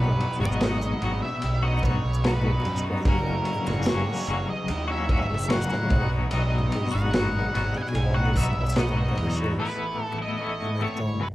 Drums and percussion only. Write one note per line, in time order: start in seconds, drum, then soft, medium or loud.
0.20 ride medium
0.61 snare medium
0.61 ride medium
1.02 ride medium
1.42 ride medium
1.83 kick medium
1.83 ride soft
2.24 snare loud
2.24 ride medium
2.65 ride medium
3.05 kick loud
3.05 ride medium
3.45 ride medium
3.67 snare soft
3.86 snare loud
3.86 ride medium
4.27 ride medium
4.68 ride medium
5.09 kick medium
5.09 ride medium
5.50 snare loud
5.50 ride medium
5.72 snare soft
5.90 kick medium
5.90 ride medium
6.31 ride medium
6.72 ride medium
7.13 snare loud
7.13 ride medium
7.55 ride medium
7.95 ride medium
8.36 kick medium
8.36 ride medium
8.76 snare loud
8.76 ride medium
9.17 ride medium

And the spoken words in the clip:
já, uma pessoa respeito. Portanto, boa Páscoa aí a, a todos vós. Pá, ouçam esta merda depois de, daquele almoço em que vocês estão bem cheios e meio que estão,